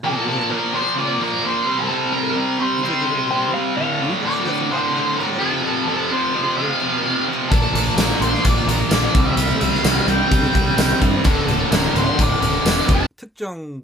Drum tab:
HH |----------------|----------------|----------------|----------------|
TB |----------------|----------------|----------------|----------------|
SD |----------------|----------------|----------------|----------------|
BD |----------------|----------------|----------------|----------------|

HH |x-x-x-x-x-x-x-x-|x-x-x-x-x-x-x-x-|x-x-x-x-x-x-x-x-|
TB |----x-------x---|----x-------x---|----x-------x---|
SD |----o--o----o---|---oo-------o---|----o-------o---|
BD |o-------o-----o-|--------o-o---o-|o-------o-----o-|